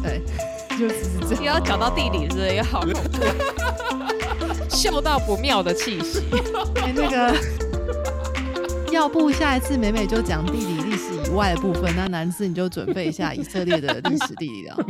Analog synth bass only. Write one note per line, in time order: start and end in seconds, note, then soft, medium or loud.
0.25 0.37 D2 loud
1.03 1.19 D2 medium
1.53 1.79 D2 loud
1.85 1.96 D1 medium
1.99 2.45 D2 loud
2.49 2.60 G2 medium
2.62 3.40 D2 loud
3.57 3.74 D2 medium
4.21 4.68 D2 medium
4.72 5.05 D1 loud
5.03 5.15 C2 medium
5.37 5.48 D2 medium
6.13 6.29 D2 loud
6.64 6.90 D2 loud
6.96 7.07 D1 medium
7.28 7.39 A1 medium
7.41 7.57 D2 medium
7.60 7.71 C2 medium
7.73 8.51 D2 loud
8.69 8.85 D2 medium
9.32 9.79 D2 medium
9.83 10.15 D1 loud
10.14 10.25 C2 medium
10.46 10.57 D2 medium
11.23 11.39 D2 medium
11.74 12.01 D2 loud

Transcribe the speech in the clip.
对，就只是这样。又要讲到地理，是不是？也好恐怖。嗅到不妙的气息，哎、欸，那个，要不下一次美美就讲地理历史以外的部分，那男士你就准备一下以色列的历史地理了。